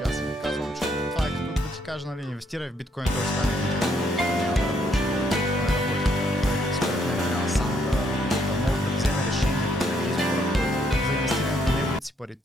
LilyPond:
<<
  \new Staff \with { instrumentName = "Lead electric guitar" } { \time 4/4 \key g \mixolydian \tempo 4 = 80 d''8 c''8 b'8 a'4. r4 | r4. <f' f''>8 <e' e''>8 <d' d''>8 <b b'>8 <b b'>8~ | <b b'>4 r2. | r4. <d' d''>8 <c' c''>8 <b b'>8 <a a'>8 <a a'>8 | }
  \new Staff \with { instrumentName = "Steel-string acoustic guitar" } { \time 4/4 \key g \mixolydian <d d' fis' a'>8 <d d' fis' a'>16 <d' fis' a'>16 <d d' fis' a'>8 <f a c' f' a'>16 <c' f' a'>16 r2 | r1 | r1 | r1 | }
  \new Staff \with { instrumentName = "Overdriven electric guitar" } { \time 4/4 \key g \mixolydian r1 | <g b d' g'>8 <g b d' g'>16 <b d' g'>16 <g b d' g'>16 <b d' g'>16 <g b d' g'>16 <b d' g'>8. <g b d' g'>16 <b d' g'>16 <g b d' g'>8 <g b d' g'>16 <b d' g'>16 | <g b d' g'>8 <g b d' g'>16 <b d' g'>16 <g b d' g'>16 <b d' g'>16 <g b d' g'>16 <b d' g'>8. <g b d' g'>16 <b d' g'>16 <g b d' g'>8 <g b d' g'>16 <b d' g'>16 | <g c' e' g'>8 <g c' e' g'>16 <c' e' g'>16 <g c' e' g'>16 <c' e' g'>16 <g c' e' g'>16 <c' e' g'>8. <g c' e' g'>16 <c' e' g'>16 <g c' e' g'>8 <g c' e' g'>16 <c' e' g'>16 | }
  \new Staff \with { instrumentName = "Picked electric bass" } { \clef bass \time 4/4 \key g \mixolydian d,8 d,8 d,8 f,,8 r2 | g,,8 g,,8 f,8 f,8 d,8 c,8 g,,8 g,,8 | g,,8 g,,8 f,8 f,8 d,8 c,8 g,,8 g,,8 | g,,8 g,,8 f,8 f,8 d,8 c,8 g,,8 e,,8 | }
  \new DrumStaff \with { instrumentName = "Drums" } \drummode { \time 4/4 <hho bd>4 <hho sn>8 <bd sn>8 <cymc bd>4 r4 | <cymc bd>8 <hho bd>8 <hho sn>8 hho16 sn16 <hho bd>8 <hho bd>8 <hho sn>8 <hho bd>8 | <hho bd>8 <hho bd>8 <hho sn>8 hho8 <hho bd>8 <hho bd>8 <hho sn>8 <hho bd>8 | <cymc bd>8 <hho bd>8 <hho sn>8 hho8 <hho bd>8 <hho bd>8 <hho sn>8 <hho bd>8 | }
>>